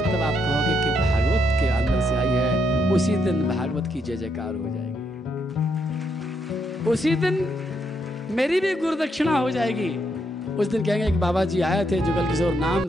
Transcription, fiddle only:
\new Staff \with { instrumentName = "Fiddle" } { \time 6/8 \key e \major \tempo 4. = 65 e''8 fis''4 e''4. | dis''2~ dis''8 r8 | r2. | r2. |
r2. | r2. | r4. gis'8 a'8 b'16 cis''16 | }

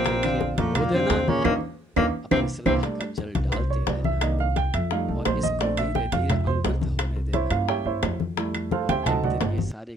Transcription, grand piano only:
<<
  \new Staff \with { instrumentName = "Grand piano" } { \time 4/4 \key bes \lydian \tempo 4 = 173 <bes, bes bes'>8 <d d' f'>4 <bes, bes bes'>4 <d d' f'>4 <bes, bes bes'>8 | <bes cis' ees'>8 r4 <bes cis' ees'>8 r8 <bes c' e'>8 r8 <bes c' e'>8 | \key c \mixolydian r2 <b' c''>8 des''8 d''8 e''8 | ees''8 f''8 g''8 e''8 f''8 a'8 c''8 ees''8 |
d''8 e''8 g''8 f''8 e''8 c''8 r4 | r4 <e' c'' des'' e''>8 <f' f''>8 <g' des'' e'' g''>8 <e' c'' des'' e''>4 r8 | r4 <f' a' c'' f''>8 <g' c'' e'' g''>8 <a' ees'' fis'' aes'' a''>8 <fis' d'' ees'' fis''>4 r8 | }
  \new Staff \with { instrumentName = "Grand piano" } { \time 4/4 \key bes \lydian r1 | r1 | \key c \mixolydian <g a d'>8 r2. r8 | <ees bes d'>8 r4. <g a ees'>4. r8 |
<a c' d'>8 r2. r8 | r4. <bes des' e'>4. r4 | <g a e'>4. r8 <fis c' ees'>4. r8 | }
>>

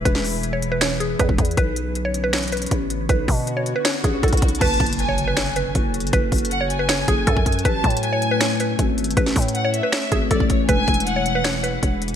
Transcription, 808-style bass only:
\new Staff \with { instrumentName = "808-style bass" } { \clef bass \time 4/4 \key fis \minor \tempo 4 = 158 e,,2. e,16 e,,16 e,8 | b,,2. a,,4 | b,,8 b,4~ b,16 r8. a,,8 b,,16 b,,16 b,,8 | fis,,8 fis,,2~ fis,,8 fis,,4 |
fis,,8 fis,,2 fis,,8 fis,4 | a,,8 a,2~ a,8 gis,,4 | a,,8 a,4~ a,16 r8. gis,,8 a,,4 | e,,8 e,,2~ e,,8 e,,4 | }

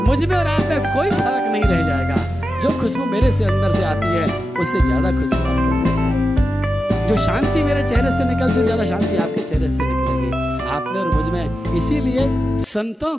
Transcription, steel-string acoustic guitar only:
\new Staff \with { instrumentName = "Steel-string acoustic guitar" } { \time 3/4 \key c \major \tempo 4 = 114 << { r4 <g b d' g'>8 g'8 <g b d' g'>4 | r2. | r2. | r4 <e g c' e'>4 <e g c' e'>8 <c' e'>8 |
r4 <g b d' g'>8 <d' g'>8 <g b d' g'>4 | r4 <d a d' f'>8 <d' f'>8 <d a d' f'>8 <d' f'>8 | r2. | r4 <e a c' e'>8 <c' e'>8 <e a c' e'>4 | } \\ { g,2 r4 | f,4 e,4 f,4 | g,4 a,4 b,4 | c2 r4 |
g,2 r4 | f,2 r4 | c4 c4 b,4 | a,2 r4 | } >> }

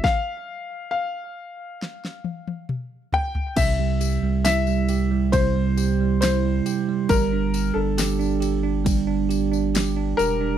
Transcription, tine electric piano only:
\new Staff \with { instrumentName = "Tine electric piano" } { \time 4/4 \key c \mixolydian \tempo 4 = 68 r1 | c16 g16 g'16 g16 e'16 g16 g'16 g16 c16 g16 g'16 g16 e'16 g16 g'16 g16 | g16 d'16 g'16 d'16 g'16 d'16 g'16 d'16 g16 d'16 g'16 d'16 g'16 d'16 g'16 d'16 | }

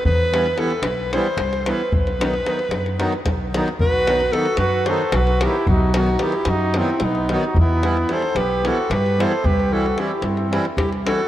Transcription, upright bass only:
\new Staff \with { instrumentName = "Upright bass" } { \clef bass \time 7/8 \tempo 4 = 112 e,4. b,,4 c,4 | b,,4. fis,4 b,,4 | b,,4. fis,4 b,,4 | b,,4. fis,4 b,,4 |
e,4. b,,4 g,4 | c,4. g,4 c,4 | }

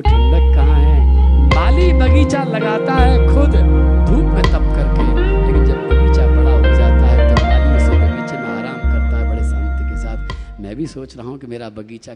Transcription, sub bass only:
\new Staff \with { instrumentName = "Sub bass" } { \clef bass \time 4/4 \key c \minor \tempo 4 = 82 c,2 c,8. ees,16 r4 | c,8. c,8. g,,2 bes,,16 r16 | c,2 c,8. ees,16 r4 | c,8. c,8. g,,4. c,4 | }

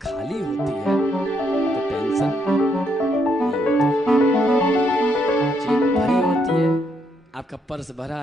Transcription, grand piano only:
\new Staff \with { instrumentName = "Grand piano" } { \time 3/4 \key e \dorian \tempo 4 = 112 e''16 r16 a'16 r16 e''16 r16 g'16 a'16 r8 e''16 d''16 | e''16 r16 a'16 r16 e''16 r16 g'16 a'16 r8 e''16 d''16 | a''16 r16 b'16 cis''16 a''16 r16 a'16 b'16 fis''16 r16 a''16 fis''16 | a''16 r16 b'16 cis''16 a''16 r16 a'16 b'16 fis''16 r16 a''16 fis''16 |
b'8 r2 r8 | }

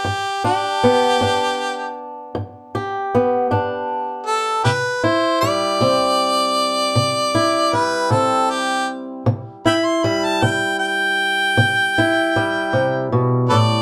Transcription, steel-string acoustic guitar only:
\new Staff \with { instrumentName = "Steel-string acoustic guitar" } { \clef bass \time 12/8 \key c \lydian \tempo 4. = 52 << { r8 d'8 b8 d'2 g'8 b8 d'4. | r8 e'8 g8 c'2 e'8 g8 c'4. | r8 e'8 g2~ g8 e'8 g2 | } \\ { g,4 r8 g,4 r8 g,4 r8 g,4 r8 | c4 r8 c4 r8 c4 r8 c4 r8 | c4 r8 c4 r8 c4 r8 c8 b,8 a,8 | } >> }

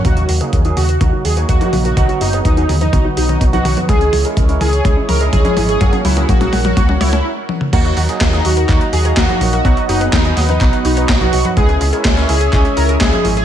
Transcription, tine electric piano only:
\new Staff \with { instrumentName = "Tine electric piano" } { \time 4/4 \key dis \phrygian \tempo 4 = 125 <fis ais dis' fis'>8. <fis ais dis' gis'>8 <fis ais dis' gis'>8 r16 <fis ais dis' fis'>8. <fis ais dis' fis'>8 <fis ais dis' fis'>8. | <fis b dis' fis'>8. <fis b dis' gis'>8 <fis b dis' gis'>8 r16 <fis b dis' fis'>8. <fis b dis' fis'>8 <fis b dis' fis'>8. | <gis cis' e' gis'>8. <gis cis' e' ais'>8 <gis cis' e' ais'>8 r16 <gis cis' e' gis'>8. <gis cis' e' gis'>8 <gis cis' e' gis'>8. | <fis ais cis' fis'>8. <fis ais cis' gis'>8 <fis ais cis' gis'>8 r16 <fis ais cis' fis'>8. r4 r16 |
<fis ais dis' fis'>8. <fis ais dis' gis'>8 <fis ais dis' gis'>8 r16 <fis ais dis' fis'>8. <fis ais dis' fis'>8 <fis ais dis' fis'>8. | <fis b dis' fis'>8. <fis b dis' gis'>8 <fis b dis' gis'>8 r16 <fis b dis' fis'>8. <fis b dis' fis'>8 <fis b dis' fis'>8. | <gis cis' e' gis'>8. <gis cis' e' ais'>8 <gis cis' e' ais'>8 r16 <gis cis' e' gis'>8. <gis cis' e' gis'>8 <gis cis' e' gis'>8. | }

